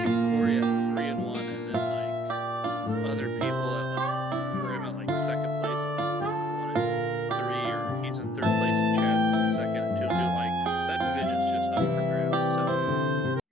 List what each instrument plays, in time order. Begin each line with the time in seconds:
Already playing: steel-string acoustic guitar D4
0.05 steel-string acoustic guitar A#2 F4, cello A#3, five-string banjo F4
0.42 steel-string acoustic guitar A#3 D4 F4
0.62 five-string banjo G4
0.97 five-string banjo F4
1.18 steel-string acoustic guitar G3
1.34 steel-string acoustic guitar A#3
1.51 steel-string acoustic guitar D4
1.73 steel-string acoustic guitar A#2, five-string banjo F4, harmonica E5
2.30 five-string banjo G4, harmonica D5
2.64 steel-string acoustic guitar D4, five-string banjo F4
2.86 steel-string acoustic guitar A2, harmonica A#4
3.21 steel-string acoustic guitar A#2
3.41 steel-string acoustic guitar C3, five-string banjo E4, harmonica C5
3.97 five-string banjo G4, harmonica D5
4.32 steel-string acoustic guitar D4, five-string banjo E4
4.53 steel-string acoustic guitar G3
5.08 steel-string acoustic guitar D3, five-string banjo F4, harmonica E5
5.64 five-string banjo A4, harmonica D5
5.98 five-string banjo F4, steel-string acoustic guitar F4
6.21 steel-string acoustic guitar D4, harmonica A4
6.75 steel-string acoustic guitar A#2, five-string banjo F4, harmonica A#4
7.30 five-string banjo G4, harmonica D5
7.65 steel-string acoustic guitar D4, five-string banjo F4
7.88 steel-string acoustic guitar C3
8.23 steel-string acoustic guitar A#2
8.42 steel-string acoustic guitar A2 E3 A3 C4 E4, five-string banjo E4, harmonica A5
8.97 five-string banjo G4, harmonica G5
9.33 steel-string acoustic guitar C4, five-string banjo E4
9.53 steel-string acoustic guitar A2, harmonica E5
9.90 steel-string acoustic guitar G2
10.10 steel-string acoustic guitar F2, five-string banjo F4, harmonica G#5
10.65 five-string banjo G#4, harmonica G5
11.00 steel-string acoustic guitar C4, five-string banjo F4
11.21 steel-string acoustic guitar G3, harmonica F5
11.77 steel-string acoustic guitar C3 E3 G3 C4, five-string banjo E4, harmonica E5
11.81 steel-string acoustic guitar E4
12.33 five-string banjo G4, harmonica D5
12.67 steel-string acoustic guitar C4, five-string banjo E4, harmonica C5
12.88 steel-string acoustic guitar D3
13.24 steel-string acoustic guitar C3
13.36 harmonica A#4